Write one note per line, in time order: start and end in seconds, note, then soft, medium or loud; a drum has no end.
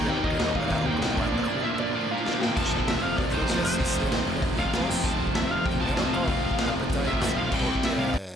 0.08 0.23 D#2 loud
0.08 0.23 D#3 medium
0.08 0.24 G3 medium
0.08 0.25 A#3 loud
0.08 0.24 D#4 loud
0.08 0.24 G5 loud
0.08 crash medium
0.24 0.39 D#2 medium
0.24 0.40 D#3 medium
0.24 0.39 G3 medium
0.24 0.40 A#3 medium
0.24 0.39 D#4 loud
0.24 0.53 D#5 loud
0.24 kick medium
0.39 0.54 D#2 medium
0.39 0.54 D#3 medium
0.39 0.55 G3 medium
0.39 0.55 A#3 medium
0.39 0.55 D#4 loud
0.39 snare loud
0.39 crash medium
0.55 0.70 D#2 medium
0.55 0.71 D#3 medium
0.55 0.70 G3 medium
0.55 0.70 A#3 medium
0.55 0.70 D#4 medium
0.55 0.86 F5 medium
0.55 kick loud
0.70 0.86 D#2 loud
0.70 0.85 D#3 medium
0.70 0.85 G3 medium
0.70 0.85 A#3 medium
0.70 0.85 D#4 loud
0.70 kick medium
0.70 crash medium
0.86 1.01 D#2 medium
0.86 1.01 D#3 medium
0.86 1.01 G3 medium
0.86 1.00 A#3 loud
0.86 1.00 D#4 medium
0.86 1.15 G5 medium
1.01 1.17 C2 medium
1.01 1.16 D#3 medium
1.01 1.17 G3 medium
1.01 1.16 A#3 medium
1.01 1.16 D#4 loud
1.01 snare loud
1.01 crash medium
1.16 1.32 A#1 medium
1.16 1.32 A#2 medium
1.16 1.31 D3 loud
1.16 1.31 F3 loud
1.16 1.31 A#3 loud
1.16 1.30 D4 loud
1.16 1.63 D5 medium
1.16 kick loud
1.32 1.46 A#2 medium
1.32 1.46 D3 medium
1.32 1.47 F3 loud
1.32 1.47 A#3 medium
1.32 1.47 D4 loud
1.47 1.63 A#2 medium
1.47 1.63 D3 loud
1.47 1.62 F3 medium
1.47 1.62 A#3 medium
1.47 1.61 D4 loud
1.63 1.77 A#2 medium
1.63 1.77 D3 medium
1.63 1.78 F3 medium
1.63 1.78 A#3 medium
1.63 1.78 D4 loud
1.63 1.78 E5 medium
1.78 1.94 A#2 medium
1.78 1.93 D3 medium
1.78 1.93 F3 medium
1.78 1.93 A#3 medium
1.78 1.93 D4 medium
1.78 2.23 D5 medium
1.94 2.08 A#2 medium
1.94 2.09 D3 medium
1.94 2.09 F3 loud
1.94 2.09 A#3 loud
1.94 2.10 D4 medium
2.09 2.24 A#2 medium
2.09 2.24 D3 medium
2.09 2.24 F3 medium
2.09 2.23 A#3 medium
2.09 2.23 D4 medium
2.09 2.41 F5 medium
2.25 2.39 A#2 medium
2.25 2.39 D3 medium
2.25 2.39 F3 loud
2.25 2.39 A#3 medium
2.25 2.40 D4 loud
2.25 snare medium
2.40 2.55 A#2 loud
2.40 2.55 D3 medium
2.40 2.54 F3 medium
2.40 2.56 A#3 loud
2.40 2.56 D4 loud
2.40 2.56 G5 loud
2.40 snare medium
2.55 2.71 F1 loud
2.55 3.35 F2 medium
2.55 3.33 C3 loud
2.55 3.34 F3 loud
2.55 3.34 A3 loud
2.55 3.33 C4 loud
2.55 3.32 F4 loud
2.55 2.89 A5 loud
2.55 kick loud
2.55 crash loud
2.72 2.86 F1 medium
2.80 kick medium
2.87 3.02 F1 medium
2.87 3.03 E5 medium
2.87 snare loud
2.87 open hi-hat medium
3.03 3.17 F1 medium
3.03 3.17 F5 medium
3.18 3.32 F1 medium
3.18 3.34 D5 medium
3.18 kick loud
3.18 open hi-hat medium
3.33 3.48 F1 loud
3.33 3.47 F2 medium
3.33 3.48 C3 medium
3.33 3.48 F3 medium
3.33 3.48 A3 medium
3.33 3.49 C4 medium
3.33 3.50 F4 medium
3.33 3.63 C5 medium
3.42 kick medium
3.47 3.64 F1 medium
3.47 3.78 F2 medium
3.47 3.80 C3 loud
3.47 3.78 F3 loud
3.47 3.79 A3 medium
3.47 3.80 C4 medium
3.47 3.80 F4 medium
3.47 snare loud
3.47 open hi-hat medium
3.64 3.79 F1 medium
3.64 4.23 C5 medium
3.78 4.08 F1 loud
3.78 4.59 F2 medium
3.78 4.57 C3 loud
3.78 4.58 F3 loud
3.78 4.58 A3 loud
3.78 4.57 C4 loud
3.78 4.56 F4 loud
3.78 kick loud
3.78 open hi-hat medium
4.03 kick medium
4.11 4.25 F1 medium
4.11 snare loud
4.11 open hi-hat medium
4.26 4.41 F1 medium
4.42 4.57 F1 loud
4.42 kick loud
4.42 open hi-hat medium
4.57 4.72 F1 loud
4.57 4.72 F2 medium
4.57 4.73 C3 medium
4.57 4.72 F3 medium
4.57 4.73 A3 medium
4.57 4.74 C4 medium
4.57 4.74 F4 loud
4.57 4.87 F5 medium
4.65 kick medium
4.73 4.88 F1 medium
4.73 5.03 F2 medium
4.73 5.04 C3 medium
4.73 5.02 F3 medium
4.73 5.03 A3 medium
4.73 5.04 C4 loud
4.73 5.04 F4 medium
4.73 snare loud
4.73 open hi-hat medium
4.90 5.03 F1 loud
4.90 5.05 G5 loud
5.03 5.18 F1 loud
5.03 5.80 F2 medium
5.03 5.81 C3 loud
5.03 5.80 F3 loud
5.03 5.80 A3 medium
5.03 5.80 C4 loud
5.03 5.79 F4 loud
5.03 5.36 A5 loud
5.03 kick loud
5.03 open hi-hat medium
5.07 5.79 F3 loud
5.19 5.34 F1 medium
5.27 kick medium
5.35 5.50 F1 medium
5.35 5.51 E5 medium
5.35 snare loud
5.35 open hi-hat medium
5.51 5.65 F1 medium
5.51 5.67 F5 medium
5.65 5.80 F1 loud
5.65 5.80 G5 loud
5.65 kick loud
5.65 open hi-hat medium
5.80 5.96 F1 medium
5.80 5.97 C3 medium
5.80 5.94 F3 medium
5.80 5.95 A3 medium
5.80 5.97 C4 medium
5.80 5.95 F4 medium
5.80 6.13 A5 loud
5.84 5.95 F2 medium
5.89 kick medium
5.95 6.11 F1 medium
5.95 6.25 F2 loud
5.95 6.27 C3 medium
5.95 6.26 F3 medium
5.95 6.27 A3 medium
5.95 6.28 C4 medium
5.95 6.27 F4 medium
5.95 snare loud
5.95 open hi-hat medium
6.00 6.29 F3 loud
6.13 6.27 F1 medium
6.13 6.71 F5 medium
6.27 6.56 F1 loud
6.27 7.04 F2 medium
6.27 7.05 C3 medium
6.27 7.04 F3 loud
6.27 7.04 A3 medium
6.27 7.05 C4 loud
6.27 7.03 F4 loud
6.27 kick loud
6.27 open hi-hat medium
6.51 kick medium
6.58 6.74 F1 medium
6.58 snare loud
6.58 open hi-hat medium
6.76 6.89 F1 medium
6.89 7.04 F1 loud
6.89 kick loud
6.89 open hi-hat medium
7.04 7.20 F1 medium
7.04 7.21 C3 medium
7.04 7.19 F3 medium
7.04 7.20 A3 medium
7.04 7.22 C4 medium
7.04 7.20 F4 medium
7.04 7.37 E5 medium
7.09 7.18 F2 medium
7.13 kick medium
7.20 7.36 F1 medium
7.20 7.50 F2 medium
7.20 7.50 C3 medium
7.20 7.51 F3 medium
7.20 7.51 A3 medium
7.20 7.53 C4 medium
7.20 7.52 F4 medium
7.20 snare loud
7.20 open hi-hat medium
7.37 7.51 B1 loud
7.37 7.52 F5 medium
7.52 7.66 C2 loud
7.52 8.18 C3 medium
7.52 8.18 G3 loud
7.52 8.18 C4 loud
7.52 8.18 E4 loud
7.52 7.82 G5 loud
7.52 kick loud
7.52 crash loud
7.68 7.82 C2 medium
7.75 kick medium
7.83 7.97 C2 medium
7.83 7.90 E5 loud
7.83 snare loud
7.83 open hi-hat medium
7.98 8.12 C2 medium
7.98 8.14 F5 medium
8.14 8.18 C2 loud
8.14 8.18 D5 medium
8.14 kick loud
8.14 open hi-hat medium